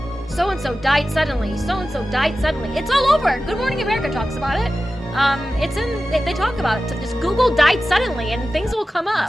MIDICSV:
0, 0, Header, 1, 11, 480
1, 0, Start_track
1, 0, Tempo, 521739
1, 281, Time_signature, 4, 2, 24, 8
1, 8033, End_track
2, 0, Start_track
2, 0, Title_t, "Violin section"
2, 0, Program_c, 0, 48
2, 0, Note_on_c, 0, 85, 114
2, 279, Note_off_c, 0, 85, 0
2, 289, Note_on_c, 0, 87, 118
2, 756, Note_off_c, 0, 87, 0
2, 777, Note_on_c, 0, 87, 116
2, 1239, Note_off_c, 0, 87, 0
2, 1260, Note_on_c, 0, 92, 127
2, 2191, Note_off_c, 0, 92, 0
2, 2196, Note_on_c, 0, 94, 127
2, 3159, Note_off_c, 0, 94, 0
2, 3171, Note_on_c, 0, 91, 127
2, 3646, Note_off_c, 0, 91, 0
2, 3646, Note_on_c, 0, 87, 127
2, 4120, Note_on_c, 0, 89, 127
2, 4123, Note_off_c, 0, 87, 0
2, 4600, Note_off_c, 0, 89, 0
2, 4600, Note_on_c, 0, 94, 127
2, 5071, Note_off_c, 0, 94, 0
2, 5089, Note_on_c, 0, 97, 127
2, 6045, Note_off_c, 0, 97, 0
2, 6046, Note_on_c, 0, 94, 127
2, 6984, Note_off_c, 0, 94, 0
2, 7000, Note_on_c, 0, 94, 127
2, 7941, Note_off_c, 0, 94, 0
2, 7968, Note_on_c, 0, 92, 127
2, 8033, Note_off_c, 0, 92, 0
2, 8033, End_track
3, 0, Start_track
3, 0, Title_t, "Felt piano"
3, 0, Program_c, 1, 0
3, 0, Control_c, 1, 64, 127
3, 0, Note_on_c, 1, 92, 70
3, 0, Note_on_c, 1, 94, 72
3, 256, Note_off_c, 1, 94, 0
3, 291, Note_on_c, 1, 90, 76
3, 299, Control_c, 1, 64, 0
3, 464, Control_c, 1, 64, 127
3, 968, Note_off_c, 1, 92, 0
3, 1689, Note_off_c, 1, 90, 0
3, 1967, Note_on_c, 1, 92, 80
3, 2217, Control_c, 1, 64, 0
3, 2370, Control_c, 1, 64, 127
3, 3367, Note_off_c, 1, 92, 0
3, 3648, Note_on_c, 1, 77, 67
3, 3649, Note_on_c, 1, 89, 107
3, 4140, Control_c, 1, 64, 0
3, 4268, Control_c, 1, 64, 127
3, 5047, Note_off_c, 1, 77, 0
3, 5048, Note_off_c, 1, 89, 0
3, 5818, Note_on_c, 1, 87, 91
3, 5819, Note_on_c, 1, 75, 67
3, 7213, Note_off_c, 1, 75, 0
3, 7213, Note_off_c, 1, 87, 0
3, 7966, Note_on_c, 1, 90, 77
3, 7967, Note_on_c, 1, 78, 60
3, 7978, Control_c, 1, 64, 0
3, 8033, Note_off_c, 1, 78, 0
3, 8033, Note_off_c, 1, 90, 0
3, 8033, End_track
4, 0, Start_track
4, 0, Title_t, "Violin section"
4, 0, Program_c, 2, 48
4, 0, Note_on_c, 2, 73, 99
4, 275, Note_on_c, 2, 75, 96
4, 282, Note_off_c, 2, 73, 0
4, 739, Note_off_c, 2, 75, 0
4, 750, Note_on_c, 2, 75, 104
4, 1225, Note_on_c, 2, 80, 118
4, 1226, Note_off_c, 2, 75, 0
4, 2193, Note_off_c, 2, 80, 0
4, 2194, Note_on_c, 2, 82, 122
4, 3158, Note_off_c, 2, 82, 0
4, 3158, Note_on_c, 2, 79, 127
4, 3639, Note_off_c, 2, 79, 0
4, 3642, Note_on_c, 2, 75, 125
4, 4121, Note_off_c, 2, 75, 0
4, 4123, Note_on_c, 2, 77, 121
4, 4592, Note_off_c, 2, 77, 0
4, 4597, Note_on_c, 2, 82, 127
4, 5069, Note_off_c, 2, 82, 0
4, 5078, Note_on_c, 2, 85, 127
4, 6039, Note_off_c, 2, 85, 0
4, 6039, Note_on_c, 2, 82, 127
4, 6985, Note_off_c, 2, 82, 0
4, 6996, Note_on_c, 2, 82, 127
4, 7939, Note_off_c, 2, 82, 0
4, 7959, Note_on_c, 2, 80, 120
4, 8033, Note_off_c, 2, 80, 0
4, 8033, End_track
5, 0, Start_track
5, 0, Title_t, "Viola section"
5, 0, Program_c, 3, 48
5, 44, Note_on_c, 3, 73, 85
5, 282, Note_off_c, 3, 73, 0
5, 282, Note_on_c, 3, 71, 95
5, 761, Note_off_c, 3, 71, 0
5, 769, Note_on_c, 3, 70, 90
5, 1001, Note_on_c, 3, 71, 99
5, 1005, Note_off_c, 3, 70, 0
5, 1235, Note_on_c, 3, 73, 106
5, 1236, Note_off_c, 3, 71, 0
5, 1718, Note_off_c, 3, 73, 0
5, 1722, Note_on_c, 3, 71, 103
5, 2191, Note_off_c, 3, 71, 0
5, 2195, Note_on_c, 3, 70, 103
5, 2678, Note_off_c, 3, 70, 0
5, 2683, Note_on_c, 3, 67, 100
5, 3152, Note_off_c, 3, 67, 0
5, 3166, Note_on_c, 3, 70, 110
5, 3403, Note_off_c, 3, 70, 0
5, 3409, Note_on_c, 3, 73, 107
5, 3645, Note_off_c, 3, 73, 0
5, 3652, Note_on_c, 3, 75, 99
5, 4122, Note_on_c, 3, 73, 112
5, 4126, Note_off_c, 3, 75, 0
5, 4357, Note_off_c, 3, 73, 0
5, 4366, Note_on_c, 3, 71, 109
5, 4603, Note_off_c, 3, 71, 0
5, 4606, Note_on_c, 3, 73, 111
5, 4838, Note_off_c, 3, 73, 0
5, 4839, Note_on_c, 3, 75, 124
5, 5074, Note_on_c, 3, 73, 124
5, 5080, Note_off_c, 3, 75, 0
5, 6018, Note_off_c, 3, 73, 0
5, 6038, Note_on_c, 3, 75, 123
5, 6510, Note_off_c, 3, 75, 0
5, 6524, Note_on_c, 3, 73, 101
5, 6993, Note_off_c, 3, 73, 0
5, 7003, Note_on_c, 3, 75, 114
5, 7242, Note_off_c, 3, 75, 0
5, 7246, Note_on_c, 3, 73, 102
5, 7483, Note_off_c, 3, 73, 0
5, 7492, Note_on_c, 3, 70, 95
5, 7965, Note_on_c, 3, 71, 103
5, 7966, Note_off_c, 3, 70, 0
5, 8033, Note_off_c, 3, 71, 0
5, 8033, End_track
6, 0, Start_track
6, 0, Title_t, "French horn section"
6, 0, Program_c, 4, 60
6, 0, Note_on_c, 4, 58, 86
6, 0, Note_on_c, 4, 61, 81
6, 239, Note_off_c, 4, 58, 0
6, 242, Note_off_c, 4, 61, 0
6, 272, Note_on_c, 4, 59, 111
6, 277, Note_on_c, 4, 63, 104
6, 2160, Note_off_c, 4, 59, 0
6, 2162, Note_off_c, 4, 63, 0
6, 2201, Note_on_c, 4, 58, 119
6, 2203, Note_on_c, 4, 67, 127
6, 3960, Note_off_c, 4, 58, 0
6, 3960, Note_off_c, 4, 67, 0
6, 4116, Note_on_c, 4, 58, 127
6, 4121, Note_on_c, 4, 70, 127
6, 7922, Note_off_c, 4, 58, 0
6, 7924, Note_off_c, 4, 70, 0
6, 7957, Note_on_c, 4, 59, 116
6, 7965, Note_on_c, 4, 68, 108
6, 8033, Note_off_c, 4, 59, 0
6, 8033, Note_off_c, 4, 68, 0
6, 8033, End_track
7, 0, Start_track
7, 0, Title_t, "Cello section"
7, 0, Program_c, 5, 48
7, 0, Note_on_c, 5, 49, 89
7, 277, Note_on_c, 5, 51, 107
7, 280, Note_off_c, 5, 49, 0
7, 743, Note_off_c, 5, 51, 0
7, 754, Note_on_c, 5, 51, 96
7, 1228, Note_off_c, 5, 51, 0
7, 1236, Note_on_c, 5, 56, 113
7, 2179, Note_off_c, 5, 56, 0
7, 2197, Note_on_c, 5, 58, 127
7, 3159, Note_off_c, 5, 58, 0
7, 3161, Note_on_c, 5, 55, 120
7, 3636, Note_on_c, 5, 51, 113
7, 3641, Note_off_c, 5, 55, 0
7, 4117, Note_on_c, 5, 53, 127
7, 4118, Note_off_c, 5, 51, 0
7, 4589, Note_off_c, 5, 53, 0
7, 4593, Note_on_c, 5, 58, 127
7, 5076, Note_on_c, 5, 61, 127
7, 5077, Note_off_c, 5, 58, 0
7, 6038, Note_off_c, 5, 61, 0
7, 6039, Note_on_c, 5, 58, 127
7, 6983, Note_off_c, 5, 58, 0
7, 6994, Note_on_c, 5, 58, 117
7, 7938, Note_off_c, 5, 58, 0
7, 7959, Note_on_c, 5, 56, 115
7, 8033, Note_off_c, 5, 56, 0
7, 8033, End_track
8, 0, Start_track
8, 0, Title_t, "Double bass section"
8, 0, Program_c, 6, 48
8, 0, Note_on_c, 6, 34, 93
8, 223, Note_off_c, 6, 34, 0
8, 280, Note_on_c, 6, 32, 98
8, 704, Note_off_c, 6, 32, 0
8, 762, Note_on_c, 6, 32, 103
8, 1185, Note_off_c, 6, 32, 0
8, 1241, Note_on_c, 6, 32, 102
8, 1664, Note_off_c, 6, 32, 0
8, 1727, Note_on_c, 6, 32, 107
8, 2147, Note_off_c, 6, 32, 0
8, 2201, Note_on_c, 6, 39, 115
8, 2624, Note_off_c, 6, 39, 0
8, 2684, Note_on_c, 6, 39, 108
8, 3106, Note_off_c, 6, 39, 0
8, 3157, Note_on_c, 6, 39, 119
8, 3582, Note_off_c, 6, 39, 0
8, 3641, Note_on_c, 6, 39, 113
8, 4064, Note_off_c, 6, 39, 0
8, 4125, Note_on_c, 6, 34, 116
8, 4546, Note_off_c, 6, 34, 0
8, 4603, Note_on_c, 6, 34, 114
8, 5025, Note_off_c, 6, 34, 0
8, 5081, Note_on_c, 6, 34, 120
8, 5504, Note_off_c, 6, 34, 0
8, 5570, Note_on_c, 6, 34, 110
8, 5989, Note_off_c, 6, 34, 0
8, 6044, Note_on_c, 6, 34, 114
8, 6466, Note_off_c, 6, 34, 0
8, 6522, Note_on_c, 6, 34, 109
8, 6945, Note_off_c, 6, 34, 0
8, 7004, Note_on_c, 6, 34, 106
8, 7426, Note_off_c, 6, 34, 0
8, 7480, Note_on_c, 6, 34, 107
8, 7904, Note_off_c, 6, 34, 0
8, 7964, Note_on_c, 6, 32, 102
8, 8033, Note_off_c, 6, 32, 0
8, 8033, End_track
9, 0, Start_track
9, 0, Title_t, "Tuba"
9, 0, Program_c, 7, 58
9, 0, Note_on_c, 7, 34, 84
9, 225, Note_off_c, 7, 34, 0
9, 283, Note_on_c, 7, 32, 97
9, 705, Note_off_c, 7, 32, 0
9, 760, Note_on_c, 7, 32, 97
9, 1184, Note_off_c, 7, 32, 0
9, 1244, Note_on_c, 7, 32, 95
9, 1666, Note_off_c, 7, 32, 0
9, 1726, Note_on_c, 7, 32, 102
9, 2147, Note_off_c, 7, 32, 0
9, 2202, Note_on_c, 7, 39, 114
9, 2625, Note_off_c, 7, 39, 0
9, 2685, Note_on_c, 7, 39, 107
9, 3042, Note_off_c, 7, 39, 0
9, 3168, Note_on_c, 7, 39, 106
9, 3588, Note_off_c, 7, 39, 0
9, 3639, Note_on_c, 7, 39, 109
9, 4063, Note_off_c, 7, 39, 0
9, 4116, Note_on_c, 7, 34, 116
9, 4542, Note_off_c, 7, 34, 0
9, 4593, Note_on_c, 7, 34, 107
9, 5020, Note_off_c, 7, 34, 0
9, 5070, Note_on_c, 7, 34, 105
9, 5498, Note_off_c, 7, 34, 0
9, 5557, Note_on_c, 7, 34, 109
9, 5982, Note_off_c, 7, 34, 0
9, 6036, Note_on_c, 7, 34, 115
9, 6461, Note_off_c, 7, 34, 0
9, 6519, Note_on_c, 7, 34, 108
9, 6943, Note_off_c, 7, 34, 0
9, 7003, Note_on_c, 7, 34, 102
9, 7425, Note_off_c, 7, 34, 0
9, 7478, Note_on_c, 7, 34, 97
9, 7903, Note_off_c, 7, 34, 0
9, 7961, Note_on_c, 7, 32, 103
9, 8033, Note_off_c, 7, 32, 0
9, 8033, End_track
10, 0, Start_track
10, 0, Title_t, "Sub bass"
10, 0, Program_c, 8, 38
10, 0, Note_on_c, 8, 34, 85
10, 281, Note_on_c, 8, 32, 101
10, 295, Note_off_c, 8, 34, 0
10, 2200, Note_on_c, 8, 27, 98
10, 2213, Note_off_c, 8, 32, 0
10, 4123, Note_on_c, 8, 34, 105
10, 4137, Note_off_c, 8, 27, 0
10, 7964, Note_on_c, 8, 32, 100
10, 7978, Note_off_c, 8, 34, 0
10, 8033, Note_off_c, 8, 32, 0
10, 8033, End_track
11, 0, Start_track
11, 0, Title_t, "Taiko and cinematic ensemble drums"
11, 281, Note_on_c, 9, 41, 116
11, 373, Note_off_c, 9, 41, 0
11, 1240, Note_on_c, 9, 41, 96
11, 1332, Note_off_c, 9, 41, 0
11, 1478, Note_on_c, 9, 45, 66
11, 1570, Note_off_c, 9, 45, 0
11, 2194, Note_on_c, 9, 41, 115
11, 2286, Note_off_c, 9, 41, 0
11, 3156, Note_on_c, 9, 41, 95
11, 3248, Note_off_c, 9, 41, 0
11, 3400, Note_on_c, 9, 47, 98
11, 3492, Note_off_c, 9, 47, 0
11, 3637, Note_on_c, 9, 47, 90
11, 3729, Note_off_c, 9, 47, 0
11, 3870, Note_on_c, 9, 43, 118
11, 3962, Note_off_c, 9, 43, 0
11, 4114, Note_on_c, 9, 41, 116
11, 4206, Note_off_c, 9, 41, 0
11, 4359, Note_on_c, 9, 37, 49
11, 4451, Note_off_c, 9, 37, 0
11, 5081, Note_on_c, 9, 41, 95
11, 5173, Note_off_c, 9, 41, 0
11, 5320, Note_on_c, 9, 45, 68
11, 5412, Note_off_c, 9, 45, 0
11, 6039, Note_on_c, 9, 41, 114
11, 6131, Note_off_c, 9, 41, 0
11, 6283, Note_on_c, 9, 37, 50
11, 6375, Note_off_c, 9, 37, 0
11, 6996, Note_on_c, 9, 41, 96
11, 7088, Note_off_c, 9, 41, 0
11, 7239, Note_on_c, 9, 45, 66
11, 7331, Note_off_c, 9, 45, 0
11, 7953, Note_on_c, 9, 41, 113
11, 8033, Note_off_c, 9, 41, 0
11, 8033, End_track
0, 0, End_of_file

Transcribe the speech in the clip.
so and so died suddenly. So and so died suddenly. It's all over. Good Morning America talks about it. Um, it's in they, they talk about it. So just Google died suddenly and things will come up.